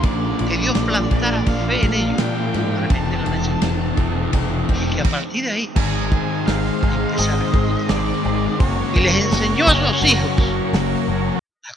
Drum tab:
CC |----------------|------------x---|x---------------|----------------|
RD |x-x-x-x-x-x-x-x-|x-x-x-x-x-x-----|----------------|----------------|
HH |----------------|----------------|----o---o---o---|o---o---o---o---|
SD |----o-------o---|----o-----------|----oo------o---|----o-------o---|
BD |o-----o-o-o-----|o-----o-o-o-o---|o-o---o---o-----|o-o---o---o-----|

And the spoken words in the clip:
que Dios plantara fe en ellos para meterla en ese hueco y que a partir de ahí empezaran a funcionar. Y les enseñó a los hijos a